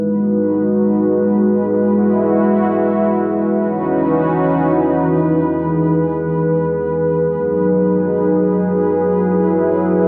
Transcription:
0.00 3.56 G#3 medium
0.00 1.75 D#4 medium
0.00 1.75 F#4 medium
0.00 3.56 B4 loud
1.77 3.58 E4 medium
1.77 3.58 F#4 medium
3.60 7.23 E3 medium
3.60 5.41 C#4 medium
3.60 7.23 D#4 medium
3.60 5.41 F#4 medium
3.60 10.07 B4 medium
5.43 10.07 G#4 medium
7.26 10.07 F#3 medium
7.26 9.08 D#4 medium
9.09 10.07 E4 medium

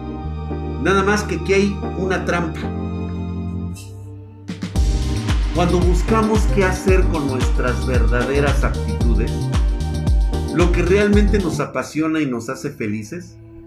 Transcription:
0.00 0.22 C2 medium
0.00 0.23 A#3 medium
0.00 0.23 D4 medium
0.00 0.23 D#4 medium
0.00 0.23 G4 medium
0.00 2.59 A#4 medium
0.00 2.59 G5 medium
0.00 0.20 C6 medium
0.00 0.20 D#6 medium
0.24 2.61 D#2 medium
0.24 2.61 D6 medium
0.24 2.61 D#6 medium
0.50 1.80 A#3 medium
0.50 1.80 D4 medium
0.50 1.81 F4 medium
0.50 1.81 G4 medium
1.83 2.60 A#3 medium
1.83 2.60 D4 medium
1.83 2.60 F4 medium
1.83 2.61 G4 medium
2.62 3.70 F2 medium
2.62 3.69 A3 medium
2.62 3.69 C4 medium
2.62 3.70 D#4 medium
2.62 3.70 G4 medium
2.62 3.69 A4 medium
2.62 3.69 F5 medium
2.62 3.69 C6 medium
2.62 3.69 D#6 medium
4.49 snare medium
4.63 snare medium
4.75 5.11 C2 loud
4.75 6.05 A#3 medium
4.75 6.05 D4 medium
4.75 6.05 D#4 medium
4.75 8.70 G4 medium
4.75 6.06 G4 loud
4.75 11.09 A#5 medium
4.75 6.86 C6 medium
4.75 kick loud
4.75 closed hi-hat medium
4.75 crash loud
4.75 ride medium
4.75 tambourine medium
4.75 downlifter medium
4.90 tambourine soft
5.02 open hi-hat loud
5.15 5.26 A2 medium
5.15 tambourine medium
5.29 kick loud
5.29 clap loud
5.29 closed hi-hat medium
5.29 ride medium
5.29 tambourine medium
5.43 tambourine soft
5.55 5.66 C2 medium
5.55 open hi-hat loud
5.69 5.79 C2 loud
5.69 closed hi-hat medium
5.69 tambourine medium
5.82 kick loud
5.82 closed hi-hat medium
5.82 ride medium
5.82 tambourine medium
5.95 closed hi-hat soft
5.95 tambourine soft
6.07 6.19 C2 medium
6.07 6.84 A#3 medium
6.07 6.85 D4 medium
6.07 6.85 D#4 medium
6.07 6.85 G4 loud
6.07 open hi-hat loud
6.23 tambourine medium
6.35 kick loud
6.35 clap loud
6.35 closed hi-hat medium
6.35 ride medium
6.35 tambourine medium
6.49 6.59 C3 medium
6.49 6.57 C5 medium
6.49 closed hi-hat medium
6.49 tambourine soft
6.61 6.72 C2 medium
6.61 6.70 C5 medium
6.61 open hi-hat loud
6.75 tambourine medium
6.87 8.17 A#3 medium
6.87 8.18 D4 medium
6.87 8.18 D#4 medium
6.87 8.18 G4 medium
6.87 8.72 D6 medium
6.87 muted picked electric bass stroke soft
6.87 kick loud
6.87 closed hi-hat medium
6.87 ride medium
6.87 tambourine medium
7.02 7.12 G2 medium
7.02 tambourine soft
7.14 open hi-hat loud
7.28 7.39 A2 medium
7.28 tambourine medium
7.41 7.50 A#4 medium
7.41 kick loud
7.41 clap loud
7.41 closed hi-hat medium
7.41 ride medium
7.41 tambourine medium
7.55 7.63 A#4 medium
7.55 tambourine soft
7.68 7.79 C2 medium
7.68 open hi-hat loud
7.81 7.92 C2 loud
7.81 closed hi-hat medium
7.81 tambourine medium
7.94 8.05 G2 medium
7.94 kick loud
7.94 closed hi-hat medium
7.94 ride medium
7.94 tambourine medium
8.08 8.18 A#2 medium
8.08 closed hi-hat soft
8.08 tambourine soft
8.20 8.72 A#3 loud
8.20 8.72 D4 medium
8.20 8.72 D#4 medium
8.20 8.73 G4 loud
8.20 8.30 C5 medium
8.20 clap medium
8.20 open hi-hat loud
8.35 8.70 C2 loud
8.35 8.43 C5 medium
8.35 tambourine medium
8.47 kick loud
8.47 clap loud
8.47 closed hi-hat medium
8.47 ride medium
8.47 tambourine medium
8.61 closed hi-hat medium
8.61 tambourine soft
8.74 8.95 D#2 medium
8.74 8.83 A#4 medium
8.74 11.11 D5 medium
8.74 11.11 G5 medium
8.74 open hi-hat loud
8.88 8.96 A#4 medium
8.88 tambourine medium
9.00 9.36 D#2 loud
9.00 10.30 A#3 medium
9.00 10.30 D4 medium
9.00 10.30 F4 medium
9.00 10.31 G4 loud
9.00 kick loud
9.00 closed hi-hat medium
9.00 ride medium
9.00 tambourine medium
9.15 tambourine soft
9.27 open hi-hat loud
9.40 9.51 C3 medium
9.40 tambourine medium
9.54 kick loud
9.54 clap loud
9.54 closed hi-hat medium
9.54 ride medium
9.54 tambourine medium
9.68 tambourine soft
9.80 9.91 D#2 medium
9.80 open hi-hat loud
9.94 10.04 D#2 loud
9.94 closed hi-hat medium
9.94 tambourine medium
10.07 kick loud
10.07 closed hi-hat medium
10.07 ride medium
10.07 tambourine medium
10.21 closed hi-hat soft
10.21 tambourine soft
10.32 10.44 D#2 loud
10.32 11.09 A#3 medium
10.32 11.10 D4 medium
10.32 11.10 F4 medium
10.32 11.10 G4 loud
10.32 open hi-hat loud
10.48 tambourine medium
10.60 kick loud
10.60 clap loud
10.60 closed hi-hat medium
10.60 ride medium
10.60 tambourine medium
10.73 10.84 A#1 medium
10.73 closed hi-hat medium
10.73 tambourine soft
10.86 10.97 D#2 medium
10.86 open hi-hat loud
11.01 tambourine medium
11.12 11.63 A3 medium
11.12 11.63 C4 medium
11.12 11.63 D#4 medium
11.12 11.63 G4 loud
11.12 11.63 C5 medium
11.12 11.63 F5 medium
11.12 11.63 A5 medium
11.12 muted picked electric bass stroke soft
11.12 kick loud
11.12 closed hi-hat medium
11.12 ride medium
11.12 tambourine medium
11.26 11.37 F2 medium
11.26 tambourine soft
11.40 open hi-hat loud
11.53 11.63 D3 medium
11.53 tambourine medium

